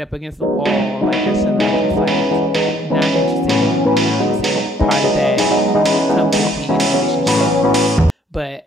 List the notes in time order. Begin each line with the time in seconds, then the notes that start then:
0.41 F#3 G#3 B3 D#4
0.65 F#3 G#3 B3 D#4, open hi-hat
0.78 muted clean electric guitar stroke
0.88 muted clean electric guitar stroke
1.01 F#3 G#3 B3 D#4 E4 F#4
1.13 open hi-hat
1.25 F#3 G#3 B3 D#5
1.59 D#4 E4 G#4, open hi-hat
1.73 F#3 G#3 B3 D#4
1.96 E3 G#3 B3 D#4 E4 G#4
2.06 C#4 E4 B4, open hi-hat
2.30 E3 G#3 B3 D#4
2.54 E3 G#3 B3 D#4, open hi-hat
2.67 muted clean electric guitar stroke
2.77 muted clean electric guitar stroke
2.90 E3 G#3 B3 C#4 D#4 E4 B4
3.02 open hi-hat
3.14 E3 F#3 B3 C#4
3.48 A2 C#4 F#4 B4, open hi-hat
3.61 E3 F#3 B3 C#4
3.85 A2 E3 F#3 B3 C#4 F#4 B4
3.97 open hi-hat
4.20 F#3 G#3 B3 D#4
4.43 F#3 G#3 B3 D#4, open hi-hat
4.56 muted clean electric guitar stroke
4.67 muted clean electric guitar stroke
4.79 F#3 G#3 B3 D#4 E4 G#4
4.91 open hi-hat
5.04 F#3 G#3 B3 D#5
5.37 D#4 E4 G#4, open hi-hat
5.51 F#3 G#3 B3 D#4
5.74 E3 G#3 B3 D#4 E4 G#4
5.85 C#4 E4 B4, open hi-hat
6.09 E3 G#3 B3 D#4
6.32 E3 G#3 B3 D#4, open hi-hat
6.45 muted clean electric guitar stroke
6.56 muted clean electric guitar stroke
6.69 E3 G#3 B3 C#4 D#4 E4 F#4
6.80 open hi-hat
6.93 E3 F#3 B3 C#4
7.26 A2 C#4 F#4 B4, open hi-hat
7.40 E3 F#3 B3 C#4
7.63 A2 E3 F#3 B3 C#4 F#4 B4
7.74 open hi-hat
7.98 E2 F#3 G#3 B3 D#4, kick